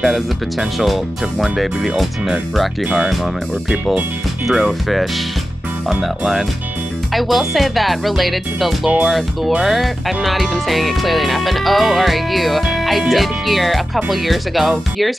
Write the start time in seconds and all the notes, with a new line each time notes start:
0.03 E2 G3 D4 F#4 B4, open hi-hat
0.17 E2, muted clean electric guitar stroke
0.31 E1, muted clean electric guitar stroke, kick, closed hi-hat
0.45 E2, muted clean electric guitar stroke
0.58 E1 G3 D4 F#4 B4, open hi-hat
0.73 E2 G3 D4 F#4 B4
0.87 E1, kick, snare, closed hi-hat
1.02 E2, muted clean electric guitar stroke
1.16 E1 G3 D4 F#4 B4, open hi-hat
1.30 E2, muted clean electric guitar stroke
1.43 E1 G3 D4 F#4 B4, kick, closed hi-hat
1.58 muted clean electric guitar stroke
1.71 E2 G3 D4 F#4 B4, open hi-hat
1.86 G3 D4 F#4 B4
1.99 E1, muted clean electric guitar stroke, kick, snare, closed hi-hat
2.14 G3 D4 F#4 B4
2.28 E2 G3 D4 F#4 B4, open hi-hat
2.42 E2, muted clean electric guitar stroke
2.56 E1, muted clean electric guitar stroke, kick, closed hi-hat
2.71 muted clean electric guitar stroke
2.84 E2 G3 D4 F#4 B4, open hi-hat
2.99 G3 D4 F#4 B4
3.12 E1, muted clean electric guitar stroke, kick, snare, closed hi-hat
3.27 muted clean electric guitar stroke
3.41 E2, open hi-hat
3.54 muted clean electric guitar stroke
3.68 E1 G3 D4 F#4 C#5, kick, closed hi-hat
3.83 muted clean electric guitar stroke
3.96 E2 G3 D4 F#4 C#5, open hi-hat
4.11 G3 D4 F#4 B4
4.23 E1, kick, snare, closed hi-hat
4.39 G3 D4 F#4 B4
4.52 E2 G3 D4 F#4 B4, open hi-hat
4.66 E2, muted clean electric guitar stroke
4.80 E1, muted clean electric guitar stroke, kick, closed hi-hat
4.94 muted clean electric guitar stroke
5.07 E2 G3 D4 F#4 B4, open hi-hat
5.21 G3 D4 F#4 B4
5.36 E1, kick, snare, closed hi-hat
5.50 muted clean electric guitar stroke
5.64 E2 G3 D4 F#4 B4, open hi-hat
5.79 muted clean electric guitar stroke
5.91 E1 G3 D4 F#4 B4, kick, closed hi-hat
6.05 muted clean electric guitar stroke
6.19 E2 G3 D4 F#4 B4, open hi-hat
6.34 G3 D4 F#4 B4
6.46 E1, kick, snare, closed hi-hat
6.61 G3 D4 F#4 B4
6.75 E2 G3 D4 F#4 B4, open hi-hat
6.90 E2, muted clean electric guitar stroke
7.03 E1, muted clean electric guitar stroke, kick, closed hi-hat
7.19 muted clean electric guitar stroke
7.30 E2 G3 D4 F#4 B4, open hi-hat
7.47 G3 D4 F#4 B4
7.60 E1, muted clean electric guitar stroke, kick, snare, closed hi-hat
7.75 muted clean electric guitar stroke
7.88 E2, open hi-hat
8.03 muted clean electric guitar stroke
8.16 E1 G3 D4 F#4 C#5, kick, closed hi-hat
8.32 muted clean electric guitar stroke
8.43 E2 G3 D4 F#4 C#5, open hi-hat
8.58 G3 D4 F#4 B4
8.71 E1, muted clean electric guitar stroke, kick, snare, closed hi-hat
8.86 G3 D4 F#4 B4
8.99 E2 G3 D4 F#4 B4, open hi-hat
9.13 E2, muted clean electric guitar stroke
9.26 E1, muted clean electric guitar stroke, kick, closed hi-hat
9.42 E2, muted clean electric guitar stroke
9.54 E1 G3 D4 F#4 B4, open hi-hat
9.68 E2 G3 D4 F#4 B4
9.84 E1, kick, snare
9.98 muted clean electric guitar stroke, high tom
10.12 F#1 G3 D4 F#4 B4, mid tom
10.26 muted clean electric guitar stroke, floor tom
10.40 E1 G3 D4 F#4 B4, kick, crash
10.55 muted clean electric guitar stroke
10.67 E2 G3 D4 F#4 B4, open hi-hat
10.81 E2 G3 D4 F#4 B4
10.95 E1, muted clean electric guitar stroke, kick, snare, closed hi-hat
11.08 G3 D4 F#4 B4
11.23 E2 G3 D4 F#4 B4, open hi-hat
11.36 muted clean electric guitar stroke
11.51 E1 G4, muted clean electric guitar stroke, kick, closed hi-hat
11.66 muted clean electric guitar stroke
11.78 E2 G3 D4 F#4 B4, open hi-hat
11.93 G3 D4 F#4 B4
12.07 E1 E4, kick, snare, closed hi-hat
12.23 muted clean electric guitar stroke
12.35 E2, open hi-hat
12.51 muted clean electric guitar stroke
12.63 E1 G3 D4 E4 F#4 C#5, kick, closed hi-hat
12.77 muted clean electric guitar stroke
12.91 E2 G3 D4 F#4 C#5, open hi-hat
13.05 E2 G3 D4 F#4 B4
13.18 E1 D4, muted clean electric guitar stroke, kick, snare, closed hi-hat
13.31 G3 D4 F#4 B4
13.45 E2 G3 D4 F#4 B4, open hi-hat
13.61 muted clean electric guitar stroke, snare
13.74 E1, muted clean electric guitar stroke, kick, closed hi-hat
13.89 muted clean electric guitar stroke
14.01 E2 G3 D4 F#4 B4, open hi-hat
14.15 G3 D4 F#4 B4
14.30 E1, kick, snare, closed hi-hat
14.45 muted clean electric guitar stroke
14.58 E2 G3 D4 F#4 B4, open hi-hat
14.72 muted clean electric guitar stroke
14.86 E1 G3 D4 F#4 B4, kick, closed hi-hat